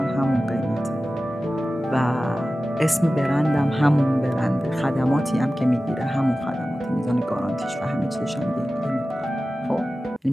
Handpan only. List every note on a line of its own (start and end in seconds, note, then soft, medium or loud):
0.00 0.28 F#3 medium
0.00 0.22 B4 medium
0.00 0.22 E5 medium
0.23 0.49 G5 medium
0.35 1.42 A2 loud
0.35 0.62 A3 medium
0.63 1.02 B4 medium
0.76 0.78 D5 medium
1.04 1.43 B4 medium
1.17 1.43 D5 medium
1.42 1.89 E3 medium
1.42 1.84 A4 medium
1.58 1.84 D5 medium
1.84 2.10 G5 medium
1.96 3.04 B2 medium
1.96 2.23 B3 medium
2.24 2.62 D5 medium
2.37 2.39 E5 medium
2.63 3.03 D5 medium
2.77 3.04 E5 medium
3.03 3.50 F#3 medium
3.03 3.45 B4 medium
3.18 3.45 E5 medium
3.45 3.72 G5 medium
3.57 4.65 A2 loud
3.57 3.85 A3 medium
3.85 4.24 B4 medium
3.98 4.00 D5 medium
4.25 4.65 B4 medium
4.38 4.65 D5 medium
4.65 5.12 E3 medium
4.65 5.06 A4 medium
4.79 5.06 D5 medium
5.06 5.33 G5 medium
5.19 5.46 B3 medium
5.19 5.44 D5 medium
5.46 5.87 D5 medium
5.60 5.62 E5 medium
5.88 6.27 F#5 medium
6.01 6.27 G5 medium
6.14 6.54 E5 medium
6.41 6.68 B3 medium
6.54 6.95 F#5 medium
6.80 7.08 A3 medium
6.80 7.07 B4 medium
7.08 7.49 B4 medium
7.21 7.23 D5 medium
7.49 7.89 E5 medium
7.62 7.89 F#5 medium
7.76 8.16 D5 medium
8.02 8.29 A3 medium
8.15 8.56 E5 medium
8.41 8.69 B3 medium
8.41 8.68 D5 medium
8.69 9.10 D5 medium
8.83 8.85 E5 medium
9.10 9.51 F#5 medium
9.23 9.51 G5 medium
9.38 9.78 E5 medium
9.65 9.92 B3 medium
9.78 10.16 F#5 medium
10.05 10.16 A3 medium
10.05 10.16 B4 medium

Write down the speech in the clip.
همون قیمته. و اسم برندم همون برنده. خدماتی هم که می‌گیره همون خدماتی. میزان گارانتیش و همه چیزش هم یه, یه مقدار. خب. یعنی